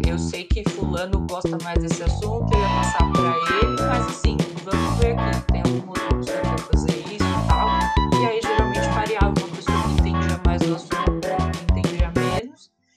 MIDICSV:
0, 0, Header, 1, 7, 480
1, 0, Start_track
1, 0, Tempo, 620476
1, 37, Time_signature, 4, 2, 24, 8
1, 9589, End_track
2, 0, Start_track
2, 0, Title_t, "Harmonica"
2, 0, Program_c, 0, 22
2, 1951, Note_on_c, 0, 83, 99
2, 2193, Note_on_c, 0, 81, 87
2, 2204, Note_off_c, 0, 83, 0
2, 2298, Note_off_c, 0, 81, 0
2, 2303, Note_on_c, 0, 83, 92
2, 2362, Note_off_c, 0, 83, 0
2, 2423, Note_on_c, 0, 86, 103
2, 2670, Note_on_c, 0, 88, 116
2, 2681, Note_off_c, 0, 86, 0
2, 3158, Note_off_c, 0, 88, 0
2, 5802, Note_on_c, 0, 83, 112
2, 6048, Note_on_c, 0, 81, 106
2, 6060, Note_off_c, 0, 83, 0
2, 6158, Note_off_c, 0, 81, 0
2, 6163, Note_on_c, 0, 83, 108
2, 6217, Note_off_c, 0, 83, 0
2, 6294, Note_on_c, 0, 83, 93
2, 6400, Note_off_c, 0, 83, 0
2, 6542, Note_on_c, 0, 81, 89
2, 6859, Note_off_c, 0, 81, 0
2, 6859, Note_on_c, 0, 80, 89
2, 6981, Note_off_c, 0, 80, 0
2, 9589, End_track
3, 0, Start_track
3, 0, Title_t, "Clean electric guitar"
3, 0, Program_c, 1, 27
3, 2086, Note_on_c, 1, 73, 80
3, 2090, Note_on_c, 1, 69, 72
3, 2093, Note_on_c, 1, 64, 68
3, 2098, Note_on_c, 1, 62, 68
3, 2194, Note_off_c, 1, 62, 0
3, 2198, Note_off_c, 1, 64, 0
3, 2201, Note_off_c, 1, 69, 0
3, 2202, Note_off_c, 1, 73, 0
3, 2678, Note_on_c, 1, 62, 87
3, 2680, Note_on_c, 1, 69, 107
3, 2681, Note_on_c, 1, 64, 102
3, 2684, Note_on_c, 1, 73, 96
3, 2796, Note_off_c, 1, 73, 0
3, 2798, Note_off_c, 1, 69, 0
3, 2804, Note_off_c, 1, 64, 0
3, 2837, Note_off_c, 1, 62, 0
3, 2915, Note_on_c, 1, 62, 90
3, 2919, Note_on_c, 1, 64, 76
3, 2921, Note_on_c, 1, 69, 77
3, 2923, Note_on_c, 1, 73, 78
3, 3141, Note_off_c, 1, 62, 0
3, 3144, Note_off_c, 1, 64, 0
3, 3144, Note_off_c, 1, 69, 0
3, 3146, Note_off_c, 1, 73, 0
3, 3655, Note_on_c, 1, 62, 100
3, 3655, Note_on_c, 1, 64, 95
3, 3655, Note_on_c, 1, 69, 105
3, 3659, Note_on_c, 1, 73, 104
3, 3765, Note_off_c, 1, 73, 0
3, 3766, Note_off_c, 1, 69, 0
3, 3770, Note_off_c, 1, 64, 0
3, 3794, Note_off_c, 1, 62, 0
3, 4004, Note_on_c, 1, 73, 91
3, 4009, Note_on_c, 1, 69, 86
3, 4014, Note_on_c, 1, 64, 72
3, 4018, Note_on_c, 1, 62, 66
3, 4119, Note_off_c, 1, 62, 0
3, 4119, Note_off_c, 1, 64, 0
3, 4120, Note_off_c, 1, 69, 0
3, 4125, Note_off_c, 1, 73, 0
3, 4602, Note_on_c, 1, 62, 83
3, 4605, Note_on_c, 1, 64, 102
3, 4606, Note_on_c, 1, 69, 99
3, 4611, Note_on_c, 1, 73, 97
3, 4720, Note_off_c, 1, 73, 0
3, 4723, Note_off_c, 1, 69, 0
3, 4725, Note_off_c, 1, 64, 0
3, 4747, Note_off_c, 1, 62, 0
3, 4848, Note_on_c, 1, 62, 85
3, 4857, Note_on_c, 1, 69, 90
3, 4858, Note_on_c, 1, 64, 80
3, 4861, Note_on_c, 1, 73, 82
3, 5067, Note_off_c, 1, 62, 0
3, 5072, Note_off_c, 1, 64, 0
3, 5072, Note_off_c, 1, 69, 0
3, 5074, Note_off_c, 1, 73, 0
3, 5572, Note_on_c, 1, 62, 94
3, 5572, Note_on_c, 1, 64, 89
3, 5578, Note_on_c, 1, 69, 93
3, 5580, Note_on_c, 1, 73, 110
3, 5682, Note_off_c, 1, 73, 0
3, 5689, Note_off_c, 1, 64, 0
3, 5689, Note_off_c, 1, 69, 0
3, 5711, Note_off_c, 1, 62, 0
3, 5930, Note_on_c, 1, 73, 91
3, 5935, Note_on_c, 1, 64, 75
3, 5936, Note_on_c, 1, 69, 83
3, 5940, Note_on_c, 1, 62, 76
3, 6049, Note_off_c, 1, 64, 0
3, 6051, Note_off_c, 1, 62, 0
3, 6056, Note_off_c, 1, 69, 0
3, 6058, Note_off_c, 1, 73, 0
3, 6527, Note_on_c, 1, 62, 91
3, 6533, Note_on_c, 1, 69, 91
3, 6534, Note_on_c, 1, 64, 91
3, 6537, Note_on_c, 1, 73, 106
3, 6654, Note_off_c, 1, 69, 0
3, 6654, Note_off_c, 1, 73, 0
3, 6656, Note_off_c, 1, 64, 0
3, 6668, Note_off_c, 1, 62, 0
3, 6769, Note_on_c, 1, 62, 73
3, 6774, Note_on_c, 1, 64, 83
3, 6777, Note_on_c, 1, 69, 85
3, 6781, Note_on_c, 1, 73, 94
3, 6986, Note_off_c, 1, 62, 0
3, 6989, Note_off_c, 1, 64, 0
3, 6990, Note_off_c, 1, 69, 0
3, 6992, Note_off_c, 1, 73, 0
3, 7477, Note_on_c, 1, 62, 93
3, 7484, Note_on_c, 1, 69, 103
3, 7485, Note_on_c, 1, 64, 90
3, 7487, Note_on_c, 1, 73, 107
3, 7596, Note_off_c, 1, 73, 0
3, 7599, Note_off_c, 1, 69, 0
3, 7606, Note_off_c, 1, 64, 0
3, 7634, Note_off_c, 1, 62, 0
3, 7843, Note_on_c, 1, 73, 80
3, 7845, Note_on_c, 1, 66, 79
3, 7848, Note_on_c, 1, 62, 76
3, 7852, Note_on_c, 1, 56, 75
3, 7952, Note_off_c, 1, 56, 0
3, 7954, Note_off_c, 1, 62, 0
3, 7956, Note_off_c, 1, 66, 0
3, 7956, Note_off_c, 1, 73, 0
3, 8437, Note_on_c, 1, 56, 82
3, 8441, Note_on_c, 1, 62, 91
3, 8445, Note_on_c, 1, 66, 94
3, 8447, Note_on_c, 1, 73, 98
3, 8548, Note_off_c, 1, 73, 0
3, 8551, Note_off_c, 1, 66, 0
3, 8555, Note_off_c, 1, 62, 0
3, 8593, Note_off_c, 1, 56, 0
3, 8680, Note_on_c, 1, 56, 82
3, 8685, Note_on_c, 1, 66, 85
3, 8686, Note_on_c, 1, 62, 71
3, 8688, Note_on_c, 1, 73, 77
3, 8899, Note_off_c, 1, 56, 0
3, 8901, Note_off_c, 1, 66, 0
3, 8902, Note_off_c, 1, 62, 0
3, 8903, Note_off_c, 1, 73, 0
3, 9408, Note_on_c, 1, 62, 74
3, 9409, Note_on_c, 1, 56, 73
3, 9410, Note_on_c, 1, 66, 86
3, 9415, Note_on_c, 1, 73, 86
3, 9513, Note_off_c, 1, 62, 0
3, 9513, Note_off_c, 1, 73, 0
3, 9514, Note_off_c, 1, 56, 0
3, 9514, Note_off_c, 1, 66, 0
3, 9522, Note_on_c, 1, 73, 74
3, 9525, Note_on_c, 1, 66, 64
3, 9528, Note_on_c, 1, 62, 60
3, 9531, Note_on_c, 1, 56, 52
3, 9589, Note_off_c, 1, 56, 0
3, 9589, Note_off_c, 1, 62, 0
3, 9589, Note_off_c, 1, 66, 0
3, 9589, Note_off_c, 1, 73, 0
3, 9589, End_track
4, 0, Start_track
4, 0, Title_t, "Picked electric bass"
4, 0, Program_c, 2, 34
4, 30, Note_on_c, 2, 40, 94
4, 209, Note_off_c, 2, 40, 0
4, 635, Note_on_c, 2, 38, 80
4, 725, Note_off_c, 2, 38, 0
4, 877, Note_on_c, 2, 40, 79
4, 966, Note_off_c, 2, 40, 0
4, 1117, Note_on_c, 2, 52, 81
4, 1207, Note_off_c, 2, 52, 0
4, 1361, Note_on_c, 2, 52, 84
4, 1449, Note_off_c, 2, 52, 0
4, 1602, Note_on_c, 2, 30, 88
4, 1690, Note_off_c, 2, 30, 0
4, 1733, Note_on_c, 2, 32, 78
4, 1817, Note_off_c, 2, 32, 0
4, 1858, Note_on_c, 2, 33, 85
4, 1941, Note_off_c, 2, 33, 0
4, 1960, Note_on_c, 2, 35, 113
4, 2225, Note_off_c, 2, 35, 0
4, 2321, Note_on_c, 2, 38, 92
4, 2410, Note_off_c, 2, 38, 0
4, 2462, Note_on_c, 2, 47, 110
4, 2544, Note_off_c, 2, 47, 0
4, 2805, Note_on_c, 2, 47, 89
4, 2893, Note_off_c, 2, 47, 0
4, 2937, Note_on_c, 2, 35, 95
4, 3109, Note_off_c, 2, 35, 0
4, 3285, Note_on_c, 2, 38, 91
4, 3373, Note_off_c, 2, 38, 0
4, 3659, Note_on_c, 2, 40, 85
4, 3742, Note_off_c, 2, 40, 0
4, 3779, Note_on_c, 2, 33, 85
4, 3862, Note_off_c, 2, 33, 0
4, 3888, Note_on_c, 2, 35, 98
4, 4151, Note_off_c, 2, 35, 0
4, 4247, Note_on_c, 2, 35, 87
4, 4334, Note_off_c, 2, 35, 0
4, 4374, Note_on_c, 2, 47, 110
4, 4459, Note_off_c, 2, 47, 0
4, 4725, Note_on_c, 2, 47, 110
4, 4813, Note_off_c, 2, 47, 0
4, 4976, Note_on_c, 2, 35, 90
4, 5060, Note_off_c, 2, 35, 0
4, 5209, Note_on_c, 2, 38, 91
4, 5296, Note_off_c, 2, 38, 0
4, 5570, Note_on_c, 2, 42, 80
4, 5656, Note_off_c, 2, 42, 0
4, 5690, Note_on_c, 2, 33, 86
4, 5805, Note_off_c, 2, 33, 0
4, 5805, Note_on_c, 2, 35, 113
4, 6068, Note_off_c, 2, 35, 0
4, 6169, Note_on_c, 2, 38, 90
4, 6255, Note_off_c, 2, 38, 0
4, 6289, Note_on_c, 2, 47, 105
4, 6375, Note_off_c, 2, 47, 0
4, 6645, Note_on_c, 2, 47, 96
4, 6732, Note_off_c, 2, 47, 0
4, 6769, Note_on_c, 2, 35, 94
4, 6942, Note_off_c, 2, 35, 0
4, 7129, Note_on_c, 2, 38, 95
4, 7214, Note_off_c, 2, 38, 0
4, 7491, Note_on_c, 2, 40, 86
4, 7575, Note_off_c, 2, 40, 0
4, 7619, Note_on_c, 2, 38, 89
4, 7700, Note_off_c, 2, 38, 0
4, 7724, Note_on_c, 2, 40, 101
4, 7985, Note_off_c, 2, 40, 0
4, 8087, Note_on_c, 2, 40, 92
4, 8172, Note_off_c, 2, 40, 0
4, 8209, Note_on_c, 2, 52, 95
4, 8293, Note_off_c, 2, 52, 0
4, 8565, Note_on_c, 2, 52, 100
4, 8650, Note_off_c, 2, 52, 0
4, 8807, Note_on_c, 2, 40, 80
4, 8891, Note_off_c, 2, 40, 0
4, 9043, Note_on_c, 2, 42, 82
4, 9128, Note_off_c, 2, 42, 0
4, 9406, Note_on_c, 2, 47, 93
4, 9490, Note_off_c, 2, 47, 0
4, 9522, Note_on_c, 2, 33, 85
4, 9589, Note_off_c, 2, 33, 0
4, 9589, End_track
5, 0, Start_track
5, 0, Title_t, "Muted clean electric guitar strokes"
5, 1962, Note_on_c, 9, 29, 40
5, 2039, Note_off_c, 9, 29, 0
5, 2204, Note_on_c, 9, 29, 51
5, 2281, Note_off_c, 9, 29, 0
5, 2326, Note_on_c, 9, 29, 58
5, 2403, Note_off_c, 9, 29, 0
5, 2562, Note_on_c, 9, 29, 49
5, 2639, Note_off_c, 9, 29, 0
5, 2806, Note_on_c, 9, 29, 42
5, 2883, Note_off_c, 9, 29, 0
5, 3174, Note_on_c, 9, 29, 46
5, 3251, Note_off_c, 9, 29, 0
5, 3280, Note_on_c, 9, 29, 57
5, 3358, Note_off_c, 9, 29, 0
5, 3409, Note_on_c, 9, 29, 48
5, 3486, Note_off_c, 9, 29, 0
5, 3525, Note_on_c, 9, 29, 41
5, 3602, Note_off_c, 9, 29, 0
5, 3775, Note_on_c, 9, 29, 59
5, 3852, Note_off_c, 9, 29, 0
5, 3893, Note_on_c, 9, 29, 44
5, 3970, Note_off_c, 9, 29, 0
5, 4128, Note_on_c, 9, 29, 55
5, 4206, Note_off_c, 9, 29, 0
5, 4244, Note_on_c, 9, 29, 47
5, 4322, Note_off_c, 9, 29, 0
5, 4480, Note_on_c, 9, 29, 44
5, 4558, Note_off_c, 9, 29, 0
5, 4729, Note_on_c, 9, 29, 50
5, 4807, Note_off_c, 9, 29, 0
5, 5100, Note_on_c, 9, 29, 46
5, 5178, Note_off_c, 9, 29, 0
5, 5208, Note_on_c, 9, 29, 50
5, 5285, Note_off_c, 9, 29, 0
5, 5325, Note_on_c, 9, 29, 50
5, 5402, Note_off_c, 9, 29, 0
5, 5451, Note_on_c, 9, 29, 52
5, 5529, Note_off_c, 9, 29, 0
5, 5691, Note_on_c, 9, 29, 61
5, 5768, Note_off_c, 9, 29, 0
5, 5814, Note_on_c, 9, 29, 41
5, 5892, Note_off_c, 9, 29, 0
5, 6059, Note_on_c, 9, 29, 56
5, 6136, Note_off_c, 9, 29, 0
5, 6171, Note_on_c, 9, 29, 53
5, 6248, Note_off_c, 9, 29, 0
5, 6410, Note_on_c, 9, 29, 46
5, 6488, Note_off_c, 9, 29, 0
5, 6663, Note_on_c, 9, 29, 46
5, 6740, Note_off_c, 9, 29, 0
5, 7010, Note_on_c, 9, 29, 42
5, 7088, Note_off_c, 9, 29, 0
5, 7132, Note_on_c, 9, 29, 56
5, 7209, Note_off_c, 9, 29, 0
5, 7251, Note_on_c, 9, 29, 49
5, 7328, Note_off_c, 9, 29, 0
5, 7363, Note_on_c, 9, 29, 36
5, 7441, Note_off_c, 9, 29, 0
5, 7605, Note_on_c, 9, 29, 59
5, 7682, Note_off_c, 9, 29, 0
5, 7729, Note_on_c, 9, 29, 47
5, 7807, Note_off_c, 9, 29, 0
5, 7961, Note_on_c, 9, 29, 46
5, 8039, Note_off_c, 9, 29, 0
5, 8085, Note_on_c, 9, 29, 57
5, 8163, Note_off_c, 9, 29, 0
5, 8312, Note_on_c, 9, 29, 49
5, 8389, Note_off_c, 9, 29, 0
5, 8557, Note_on_c, 9, 29, 54
5, 8634, Note_off_c, 9, 29, 0
5, 8915, Note_on_c, 9, 29, 38
5, 8992, Note_off_c, 9, 29, 0
5, 9042, Note_on_c, 9, 29, 50
5, 9119, Note_off_c, 9, 29, 0
5, 9165, Note_on_c, 9, 29, 42
5, 9243, Note_off_c, 9, 29, 0
5, 9281, Note_on_c, 9, 29, 53
5, 9358, Note_off_c, 9, 29, 0
5, 9589, End_track
6, 0, Start_track
6, 0, Title_t, "Muted picked electric bass strokes"
6, 396, Note_on_c, 9, 29, 38
6, 473, Note_off_c, 9, 29, 0
6, 2705, Note_on_c, 9, 29, 53
6, 2783, Note_off_c, 9, 29, 0
6, 4614, Note_on_c, 9, 29, 51
6, 4691, Note_off_c, 9, 29, 0
6, 4854, Note_on_c, 9, 29, 53
6, 4931, Note_off_c, 9, 29, 0
6, 6526, Note_on_c, 9, 29, 53
6, 6604, Note_off_c, 9, 29, 0
6, 8449, Note_on_c, 9, 29, 53
6, 8526, Note_off_c, 9, 29, 0
6, 8691, Note_on_c, 9, 29, 51
6, 8769, Note_off_c, 9, 29, 0
6, 9589, End_track
7, 0, Start_track
7, 0, Title_t, "Drums"
7, 28, Note_on_c, 9, 42, 78
7, 30, Note_on_c, 9, 36, 103
7, 105, Note_off_c, 9, 42, 0
7, 108, Note_off_c, 9, 36, 0
7, 262, Note_on_c, 9, 42, 72
7, 340, Note_off_c, 9, 42, 0
7, 394, Note_on_c, 9, 36, 85
7, 471, Note_off_c, 9, 36, 0
7, 513, Note_on_c, 9, 38, 103
7, 513, Note_on_c, 9, 42, 68
7, 590, Note_off_c, 9, 38, 0
7, 591, Note_off_c, 9, 42, 0
7, 751, Note_on_c, 9, 42, 58
7, 828, Note_off_c, 9, 42, 0
7, 877, Note_on_c, 9, 36, 80
7, 954, Note_off_c, 9, 36, 0
7, 997, Note_on_c, 9, 42, 75
7, 1074, Note_off_c, 9, 42, 0
7, 1121, Note_on_c, 9, 38, 30
7, 1198, Note_off_c, 9, 38, 0
7, 1238, Note_on_c, 9, 42, 64
7, 1240, Note_on_c, 9, 38, 34
7, 1315, Note_off_c, 9, 42, 0
7, 1317, Note_off_c, 9, 38, 0
7, 1359, Note_on_c, 9, 36, 85
7, 1436, Note_off_c, 9, 36, 0
7, 1473, Note_on_c, 9, 42, 70
7, 1476, Note_on_c, 9, 38, 108
7, 1550, Note_off_c, 9, 42, 0
7, 1554, Note_off_c, 9, 38, 0
7, 1598, Note_on_c, 9, 36, 93
7, 1600, Note_on_c, 9, 38, 36
7, 1676, Note_off_c, 9, 36, 0
7, 1677, Note_off_c, 9, 38, 0
7, 1719, Note_on_c, 9, 42, 72
7, 1796, Note_off_c, 9, 42, 0
7, 1957, Note_on_c, 9, 49, 87
7, 1961, Note_on_c, 9, 36, 118
7, 2034, Note_off_c, 9, 49, 0
7, 2039, Note_off_c, 9, 36, 0
7, 2191, Note_on_c, 9, 42, 82
7, 2268, Note_off_c, 9, 42, 0
7, 2321, Note_on_c, 9, 36, 103
7, 2398, Note_off_c, 9, 36, 0
7, 2435, Note_on_c, 9, 38, 114
7, 2436, Note_on_c, 9, 42, 86
7, 2513, Note_off_c, 9, 38, 0
7, 2513, Note_off_c, 9, 42, 0
7, 2675, Note_on_c, 9, 42, 73
7, 2753, Note_off_c, 9, 42, 0
7, 2801, Note_on_c, 9, 36, 86
7, 2879, Note_off_c, 9, 36, 0
7, 2920, Note_on_c, 9, 42, 96
7, 2998, Note_off_c, 9, 42, 0
7, 3038, Note_on_c, 9, 38, 35
7, 3116, Note_off_c, 9, 38, 0
7, 3158, Note_on_c, 9, 42, 73
7, 3160, Note_on_c, 9, 38, 36
7, 3236, Note_off_c, 9, 42, 0
7, 3238, Note_off_c, 9, 38, 0
7, 3284, Note_on_c, 9, 36, 102
7, 3362, Note_off_c, 9, 36, 0
7, 3397, Note_on_c, 9, 42, 86
7, 3401, Note_on_c, 9, 38, 121
7, 3475, Note_off_c, 9, 42, 0
7, 3479, Note_off_c, 9, 38, 0
7, 3531, Note_on_c, 9, 38, 37
7, 3608, Note_off_c, 9, 38, 0
7, 3644, Note_on_c, 9, 46, 85
7, 3722, Note_off_c, 9, 46, 0
7, 3884, Note_on_c, 9, 42, 85
7, 3885, Note_on_c, 9, 36, 121
7, 3961, Note_off_c, 9, 42, 0
7, 3963, Note_off_c, 9, 36, 0
7, 4123, Note_on_c, 9, 42, 82
7, 4201, Note_off_c, 9, 42, 0
7, 4246, Note_on_c, 9, 36, 94
7, 4324, Note_off_c, 9, 36, 0
7, 4369, Note_on_c, 9, 38, 118
7, 4370, Note_on_c, 9, 42, 72
7, 4447, Note_off_c, 9, 38, 0
7, 4447, Note_off_c, 9, 42, 0
7, 4605, Note_on_c, 9, 42, 76
7, 4683, Note_off_c, 9, 42, 0
7, 4725, Note_on_c, 9, 36, 88
7, 4802, Note_off_c, 9, 36, 0
7, 4850, Note_on_c, 9, 42, 87
7, 4927, Note_off_c, 9, 42, 0
7, 4975, Note_on_c, 9, 38, 36
7, 5052, Note_off_c, 9, 38, 0
7, 5088, Note_on_c, 9, 42, 78
7, 5090, Note_on_c, 9, 38, 40
7, 5165, Note_off_c, 9, 42, 0
7, 5167, Note_off_c, 9, 38, 0
7, 5207, Note_on_c, 9, 36, 109
7, 5285, Note_off_c, 9, 36, 0
7, 5325, Note_on_c, 9, 42, 83
7, 5328, Note_on_c, 9, 38, 115
7, 5402, Note_off_c, 9, 42, 0
7, 5406, Note_off_c, 9, 38, 0
7, 5456, Note_on_c, 9, 38, 36
7, 5534, Note_off_c, 9, 38, 0
7, 5568, Note_on_c, 9, 46, 73
7, 5645, Note_off_c, 9, 46, 0
7, 5803, Note_on_c, 9, 42, 84
7, 5804, Note_on_c, 9, 36, 124
7, 5880, Note_off_c, 9, 42, 0
7, 5882, Note_off_c, 9, 36, 0
7, 6042, Note_on_c, 9, 42, 93
7, 6119, Note_off_c, 9, 42, 0
7, 6164, Note_on_c, 9, 36, 101
7, 6241, Note_off_c, 9, 36, 0
7, 6284, Note_on_c, 9, 38, 116
7, 6284, Note_on_c, 9, 42, 89
7, 6361, Note_off_c, 9, 38, 0
7, 6361, Note_off_c, 9, 42, 0
7, 6520, Note_on_c, 9, 42, 80
7, 6598, Note_off_c, 9, 42, 0
7, 6643, Note_on_c, 9, 36, 87
7, 6720, Note_off_c, 9, 36, 0
7, 6766, Note_on_c, 9, 42, 91
7, 6844, Note_off_c, 9, 42, 0
7, 6890, Note_on_c, 9, 38, 34
7, 6967, Note_off_c, 9, 38, 0
7, 7008, Note_on_c, 9, 42, 75
7, 7011, Note_on_c, 9, 38, 35
7, 7086, Note_off_c, 9, 42, 0
7, 7088, Note_off_c, 9, 38, 0
7, 7125, Note_on_c, 9, 36, 97
7, 7202, Note_off_c, 9, 36, 0
7, 7242, Note_on_c, 9, 42, 86
7, 7246, Note_on_c, 9, 38, 113
7, 7320, Note_off_c, 9, 42, 0
7, 7323, Note_off_c, 9, 38, 0
7, 7372, Note_on_c, 9, 38, 39
7, 7449, Note_off_c, 9, 38, 0
7, 7486, Note_on_c, 9, 46, 82
7, 7563, Note_off_c, 9, 46, 0
7, 7724, Note_on_c, 9, 36, 109
7, 7724, Note_on_c, 9, 42, 90
7, 7801, Note_off_c, 9, 36, 0
7, 7801, Note_off_c, 9, 42, 0
7, 7961, Note_on_c, 9, 42, 86
7, 8039, Note_off_c, 9, 42, 0
7, 8084, Note_on_c, 9, 36, 103
7, 8161, Note_off_c, 9, 36, 0
7, 8208, Note_on_c, 9, 38, 115
7, 8209, Note_on_c, 9, 42, 82
7, 8285, Note_off_c, 9, 38, 0
7, 8286, Note_off_c, 9, 42, 0
7, 8444, Note_on_c, 9, 42, 78
7, 8522, Note_off_c, 9, 42, 0
7, 8561, Note_on_c, 9, 36, 77
7, 8639, Note_off_c, 9, 36, 0
7, 8685, Note_on_c, 9, 42, 86
7, 8763, Note_off_c, 9, 42, 0
7, 8808, Note_on_c, 9, 38, 35
7, 8885, Note_off_c, 9, 38, 0
7, 8924, Note_on_c, 9, 42, 72
7, 8926, Note_on_c, 9, 38, 40
7, 9001, Note_off_c, 9, 42, 0
7, 9003, Note_off_c, 9, 38, 0
7, 9042, Note_on_c, 9, 36, 105
7, 9119, Note_off_c, 9, 36, 0
7, 9158, Note_on_c, 9, 42, 87
7, 9162, Note_on_c, 9, 38, 115
7, 9236, Note_off_c, 9, 42, 0
7, 9240, Note_off_c, 9, 38, 0
7, 9280, Note_on_c, 9, 36, 98
7, 9357, Note_off_c, 9, 36, 0
7, 9403, Note_on_c, 9, 46, 80
7, 9480, Note_off_c, 9, 46, 0
7, 9589, End_track
0, 0, End_of_file